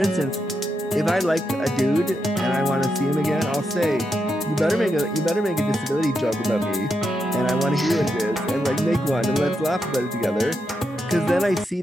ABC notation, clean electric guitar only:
X:1
M:4/4
L:1/8
Q:"Swing 16ths" 1/4=103
K:F#mix
V:1 name="Clean electric guitar"
[F,B,EG]8 | [F,B,G]8- | [F,B,G]8 | [F,B,EG]8- |
[F,B,EG]8 |]